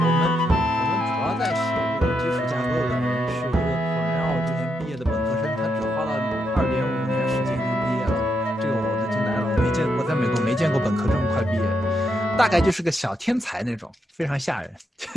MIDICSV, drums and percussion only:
0, 0, Header, 1, 2, 480
1, 0, Start_track
1, 0, Tempo, 505902
1, 477, Time_signature, 3, 2, 24, 8
1, 5280, Tempo, 501253
1, 12116, End_track
2, 0, Start_track
2, 0, Title_t, "Frame drum"
2, 234, Note_on_c, 9, 64, 49
2, 328, Note_off_c, 9, 64, 0
2, 472, Note_on_c, 9, 64, 81
2, 567, Note_off_c, 9, 64, 0
2, 1192, Note_on_c, 9, 64, 48
2, 1287, Note_off_c, 9, 64, 0
2, 1673, Note_on_c, 9, 64, 51
2, 1768, Note_off_c, 9, 64, 0
2, 1910, Note_on_c, 9, 64, 80
2, 2005, Note_off_c, 9, 64, 0
2, 2629, Note_on_c, 9, 64, 47
2, 2724, Note_off_c, 9, 64, 0
2, 3112, Note_on_c, 9, 64, 51
2, 3207, Note_off_c, 9, 64, 0
2, 3352, Note_on_c, 9, 64, 83
2, 3447, Note_off_c, 9, 64, 0
2, 4075, Note_on_c, 9, 64, 47
2, 4170, Note_off_c, 9, 64, 0
2, 4561, Note_on_c, 9, 64, 45
2, 4656, Note_off_c, 9, 64, 0
2, 4797, Note_on_c, 9, 64, 72
2, 4892, Note_off_c, 9, 64, 0
2, 5522, Note_on_c, 9, 64, 46
2, 5618, Note_off_c, 9, 64, 0
2, 5998, Note_on_c, 9, 64, 46
2, 6094, Note_off_c, 9, 64, 0
2, 6238, Note_on_c, 9, 64, 74
2, 6333, Note_off_c, 9, 64, 0
2, 6961, Note_on_c, 9, 64, 46
2, 7057, Note_off_c, 9, 64, 0
2, 7439, Note_on_c, 9, 64, 44
2, 7534, Note_off_c, 9, 64, 0
2, 7681, Note_on_c, 9, 64, 74
2, 7777, Note_off_c, 9, 64, 0
2, 8401, Note_on_c, 9, 64, 39
2, 8497, Note_off_c, 9, 64, 0
2, 8880, Note_on_c, 9, 64, 45
2, 8976, Note_off_c, 9, 64, 0
2, 9120, Note_on_c, 9, 64, 82
2, 9216, Note_off_c, 9, 64, 0
2, 9839, Note_on_c, 9, 64, 44
2, 9935, Note_off_c, 9, 64, 0
2, 10318, Note_on_c, 9, 64, 47
2, 10414, Note_off_c, 9, 64, 0
2, 10559, Note_on_c, 9, 64, 76
2, 10655, Note_off_c, 9, 64, 0
2, 11276, Note_on_c, 9, 64, 45
2, 11372, Note_off_c, 9, 64, 0
2, 11763, Note_on_c, 9, 64, 44
2, 11859, Note_off_c, 9, 64, 0
2, 12002, Note_on_c, 9, 64, 73
2, 12098, Note_off_c, 9, 64, 0
2, 12116, End_track
0, 0, End_of_file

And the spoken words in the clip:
我们 我们主要在写这个基础架构的人是一个 Cornell 之前毕业的本科生，他只花了 二点五年时间就毕业了，这个我都惊呆了。我没见我在美国没见过本科这么快毕业的，大概就是个小天才那种，非常吓人。